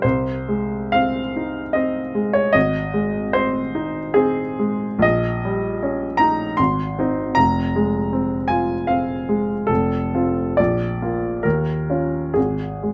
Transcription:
0.02 C2 C5
0.48 G#3
0.92 C4 F5
1.36 D#4
1.73 C4 D#5
2.15 G#3
2.33 C#5
2.53 G#1 D#5
2.94 G#3
3.33 C4 C5
3.75 D#4
4.14 C4 G#4
4.59 G#3
4.99 A#1 D#5
5.45 G3
5.83 C#4
6.17 D#4 A#5
6.57 G#1 C6
6.99 C4 D#4
7.35 F1 A#5
7.76 G#3
8.13 C4
8.48 F4 G#5
8.87 C4 F5
9.29 G#3
9.67 F1 A4
10.15 C4 F4
10.57 A#1 D5
11.02 A#3 F4
11.43 D#2 A#4
11.90 C#4 F4
12.34 G#1 G#4
12.83 G#3

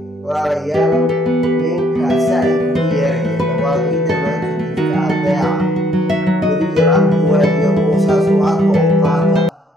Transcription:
Already playing: G2 B3 D4
0.74 E3 G4
0.92 B3
1.09 G4 A4
1.26 B3
1.43 G4 B4
1.59 B3
1.78 G4
1.95 B3
2.10 G4 E5
2.27 B3
2.42 G4 D5
2.60 B3
2.75 E3 C5
2.91 A3
3.08 F#4
3.25 A3
3.39 F#4 B4
3.58 A3
3.75 F#4
3.93 A3
4.09 F#4 A4
4.26 A3
4.42 F#4
4.59 A3
4.77 D#3 F#4
4.93 F#3
5.09 F#4 A4
5.26 F#3
5.42 F#4 B4
5.60 F#3
5.76 F#4
5.93 F#3
6.10 F#4 E5
6.27 F#3
6.42 F#4 D#5
6.61 F#3
6.76 E3 B4
6.95 G3
7.11 E4
7.27 G3
7.43 E4 A4
7.61 G3
7.76 E4
7.92 G3
8.09 E4 G4
8.27 G3
8.43 E4
8.59 G3
8.74 E3 A4
8.89 G3
9.04 E4 B4
9.21 G3
9.35 E4 C5

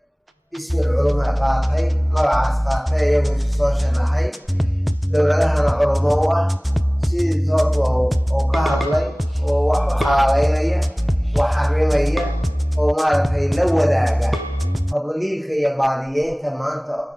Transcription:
0.27 shaker
0.55 shaker
0.69 D2, shaker
0.82 shaker
1.08 A1, shaker
1.24 shaker
1.36 shaker
1.62 D2, shaker
1.78 shaker
1.90 shaker
2.17 shaker
2.32 A1, shaker
2.44 shaker
2.71 shaker
2.86 D2, shaker
2.98 shaker
3.25 A1, shaker
3.40 shaker
3.52 shaker
3.79 D2, shaker
3.94 shaker
4.06 shaker
4.33 shaker
4.48 F#2, shaker
4.60 kick, shaker
4.87 kick, shaker
5.02 F#2, shaker
5.14 shaker
5.41 C#2, shaker
5.56 shaker
5.68 kick, shaker
5.95 F#2, shaker
6.10 kick, shaker
6.22 shaker
6.49 shaker
6.64 C#2, shaker
6.76 kick, shaker
7.03 kick, shaker
7.19 F#2, shaker
7.31 shaker
7.57 C#2, shaker
7.73 shaker
7.85 shaker
8.00 C#2
8.11 C#2, kick, shaker
8.26 C#2, shaker
8.39 shaker
8.54 cross-stick
8.66 cross-stick, shaker
8.81 cross-stick, shaker
8.93 kick, shaker
9.20 kick, shaker
9.34 D2, shaker
9.47 shaker
9.74 A1, shaker
9.89 shaker
10.01 kick, cross-stick, shaker
10.28 D2, shaker
10.43 kick, shaker
10.55 shaker
10.82 shaker
10.97 A1, shaker
11.09 kick, shaker
11.36 kick, shaker
11.51 D2, shaker
11.64 shaker
11.89 A1, shaker
12.06 shaker
12.17 cross-stick, shaker
12.44 D2, kick, shaker
12.60 shaker
12.72 shaker
12.98 shaker
13.13 F#2, shaker
13.25 kick, shaker
13.52 kick, shaker
13.67 F#2, shaker
13.80 shaker
14.06 C#2, shaker
14.22 shaker
14.33 kick, cross-stick, shaker
14.60 F#2, shaker
14.75 kick, shaker
14.88 shaker

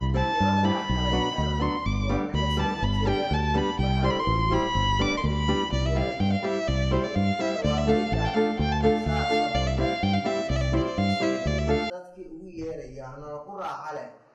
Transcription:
Already playing: C2
0.14 G3 C4 E4 G4 A5
0.40 G2
0.63 G3 C4 E4 G4 B5
0.89 B1
1.12 F#3 B3 D4 F#4
1.38 D2
1.59 F#3 B3 D4 F#4 C6
1.86 G1 D6
2.09 G3 B3 D4 G4
2.34 D2 B5
2.57 G3 B3 D4 G4 A5
2.82 G1 B5
3.05 G3 B3 D4 G4 G5
3.31 D2 A5
3.54 G3 B3 D4 G4 B5
3.79 C2 G5
4.02 G3 C4 E4 G4 C6
4.10 B5
4.20 C6
4.27 A1
4.51 G3 C4 E4 G4 B5
4.75 G1
4.99 G3 B3 D4 G4 D6
5.17 C6
5.24 D2 B5
5.48 G3 B3 D4 G4
5.72 C2 D5
5.85 E5
5.95 G3 C4 E4 G4 F5
6.20 G2 G5
6.33 F5
6.42 G3 C4 E4 G4 E5
6.68 C2 D5
6.91 G3 C4 E4 G4 C5
7.04 D5
7.15 G2 F5
7.39 G3 C4 E4 G4 E5
7.64 D2 D5
7.78 E5
7.87 A3 D4 F4 A4 F5
8.12 A1 A5
8.25 G5 A5
8.34 A3 D4 F4 A4 F5
8.59 D2 G5
8.72 A5
8.83 A3 D4 F4 A4 F5
9.06 D2 F5
9.29 A3 D4 F4 A4
9.55 C2 D5
9.67 E5
9.77 G3 C4 E4 G4 F5
10.03 G2 G5
10.14 F5
10.24 G3 C4 E4 G4 E5
10.50 C2 D5
10.56 E5
10.61 D5
10.72 G3 C4 E4 G4 C5
10.77 C5 D5
10.86 D5
10.98 G2 F5
11.20 G3 C4 E4 G4 E5
11.46 D2 D5
11.58 E5
11.67 A3 D4 F4 A4 F5

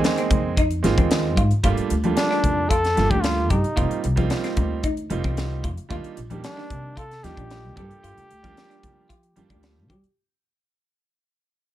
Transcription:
Already playing: G#3 A#3 C4 D#4 G#4
0.04 snare, closed hi-hat
0.18 C4, closed hi-hat
0.30 F2, kick, closed hi-hat, low conga
0.57 D#4, kick, closed hi-hat
0.71 closed hi-hat
0.83 G#1 G#3 A#3 C4 D#4 F4, snare, closed hi-hat, high conga
0.98 D#2 C4, kick, closed hi-hat, high conga
1.11 snare, closed hi-hat
1.37 G#2 F4, kick, closed hi-hat
1.51 muted upright bass stroke, closed hi-hat
1.63 G1 G3 A3 A#3 D4 F4, kick, closed hi-hat
1.77 muted upright bass stroke, closed hi-hat
1.90 D2, closed hi-hat
2.04 G3 A3 A#3 D4 F4, closed hi-hat, high conga
2.17 D4, snare, closed hi-hat
2.31 D4, snare
2.44 F2, kick, closed hi-hat, low conga
2.69 F4 A4, kick, closed hi-hat
2.84 snare, closed hi-hat
2.96 G1 G3 A3 A#3 D4 F4, snare, closed hi-hat, high conga
3.10 D2 D4 G4, kick, closed hi-hat, high conga
3.22 F4, snare, closed hi-hat
3.50 G2 D#4 G4, kick, closed hi-hat, low conga
3.64 muted upright bass stroke, closed hi-hat
3.76 F1 G3 A#3 C4 D#4 F4, kick, closed hi-hat
3.91 muted upright bass stroke, closed hi-hat
4.04 C2, closed hi-hat
4.16 G3 A#3 C4 D#4 F4, kick, closed hi-hat, high conga
4.30 snare, closed hi-hat
4.44 C4, snare, closed hi-hat
4.57 D2, kick, closed hi-hat, low conga
4.83 D#4, kick, closed hi-hat
4.97 closed hi-hat
5.10 F1 G3 A#3 C4 D#4 F4, closed hi-hat, high conga
5.24 C2 C4, kick, closed hi-hat, high conga
5.37 snare, closed hi-hat
5.64 F2 F4, kick, closed hi-hat, low conga
5.77 muted upright bass stroke, closed hi-hat
5.89 D#2 G3 A#3 D4 D#4 F4, kick, closed hi-hat
6.04 muted upright bass stroke, closed hi-hat
6.17 A#1, closed hi-hat
6.30 D#3 G3 A#3 D4 G4, closed hi-hat, high conga
6.44 D4, snare, closed hi-hat
6.57 D4, snare
6.70 C3, kick, closed hi-hat, low conga
6.97 F4 A4, kick, closed hi-hat
7.11 snare, closed hi-hat
7.23 D#2 G3 A#3 D4 D#4 F4 G4, snare, closed hi-hat, high conga
7.37 A#1 D4, kick, closed hi-hat, high conga
7.51 snare, closed hi-hat
7.76 G2 G3 A#3 D4 F4 G4 A4, kick, closed hi-hat, low conga
7.91 muted upright bass stroke, closed hi-hat
8.04 G2 F4, closed hi-hat
8.17 muted upright bass stroke, closed hi-hat, low conga
8.31 D2, closed hi-hat
8.43 G3 A#3 D4 F4 A#4, kick, closed hi-hat, high conga
8.57 snare, closed hi-hat
8.70 D4, closed hi-hat
8.83 F3, kick, closed hi-hat, low conga
9.09 F4, kick, closed hi-hat
9.23 closed hi-hat
9.36 G2 G3 A#3 D4 F4 G4, closed hi-hat, high conga
9.50 D2 D4, kick, closed hi-hat, high conga
9.63 snare, closed hi-hat
9.90 G3 G4, kick, closed hi-hat, low conga
10.04 muted upright bass stroke, closed hi-hat

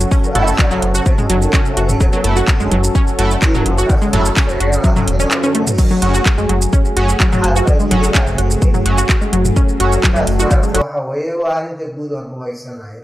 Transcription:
Already playing: F#2 F#3 C#4 F#4 A4
0.00 shaker
0.11 C#4, kick, shaker
0.24 shaker
0.35 F#1 A3 E4 F#4 A4, closed hi-hat, mid tom
0.47 shaker
0.59 F#3, kick, clap, shaker
0.71 F#1 F#3, shaker
0.82 F#1, closed hi-hat
0.95 F#4, shaker
1.06 kick, shaker
1.18 G#3, mid tom, shaker
1.30 F#1 F#3, closed hi-hat
1.42 shaker
1.53 C#4, kick, clap, shaker
1.66 shaker
1.77 F#1 F#4, closed hi-hat
1.89 mid tom, shaker
2.00 F#3, kick, shaker
2.13 F#3, shaker
2.24 F#1 A3 E4 A4, closed hi-hat
2.36 F#4, shaker
2.48 kick, clap, shaker
2.60 F#1 G#3, shaker
2.71 F#1 F#3, closed hi-hat
2.84 shaker
2.95 C#4, kick, shaker
3.07 shaker
3.19 F#1 A3 E4 F#4 A4, closed hi-hat
3.31 shaker
3.42 F#3, kick, clap, shaker
3.55 F#3, mid tom, shaker
3.66 F#1, closed hi-hat
3.78 F#4, shaker
3.90 kick, shaker
4.02 G#3, shaker
4.13 F#1 F#3 A3 E4 A4, closed hi-hat, mid tom
4.25 shaker
4.37 C#4, kick, clap, shaker
4.49 F#1, shaker
4.60 F#1 F#4, closed hi-hat
4.73 shaker
4.84 F#3, kick, shaker
4.96 F#3, mid tom, shaker
5.08 E1, closed hi-hat
5.20 C#4, shaker
5.31 clap, shaker
5.43 C#4, shaker
5.55 A3, closed hi-hat
5.67 mid tom, shaker
5.78 F#2 F#3 A3 F#4 G#4, kick, crash, shaker
5.91 F#3, shaker
6.02 F#1 F#3 C#4 F#4, closed hi-hat
6.14 F#4, shaker
6.26 kick, clap, shaker
6.38 F#1 G#3, shaker
6.49 F#1 F#3, closed hi-hat
6.62 shaker
6.73 C#4, kick, shaker
6.85 shaker
6.96 F#1 F#3 C#4 F#4, closed hi-hat
7.09 shaker
7.20 F#3, kick, clap, shaker
7.32 F#3, mid tom, shaker
7.44 F#1, closed hi-hat
7.56 F#4, shaker
7.67 kick, shaker
7.80 G#3, shaker
7.91 F#1 F#3 C#4 F#4, closed hi-hat, mid tom
8.03 shaker
8.15 C#4, kick, clap, shaker
8.27 F#1, shaker
8.38 F#1 F#4, closed hi-hat
8.51 shaker
8.62 F#3, kick, shaker
8.74 F#3, mid tom, shaker
8.86 F#1 F#3 C#4 F#4, closed hi-hat
8.98 F#4, shaker
9.09 kick, clap, shaker
9.21 G#3, shaker
9.33 F#1 F#3, closed hi-hat
9.45 mid tom, shaker
9.56 C#4 A4, kick, shaker
9.69 shaker
9.80 F#1 F#3 C#4 F#4, closed hi-hat
9.92 shaker
10.04 F#3, kick, clap, shaker
10.16 F#1 F#3, shaker
10.27 F#1, closed hi-hat
10.40 F#4, shaker
10.51 kick, shaker
10.63 G#3, shaker
10.74 F#1 F#3 C#4 F#4, closed hi-hat

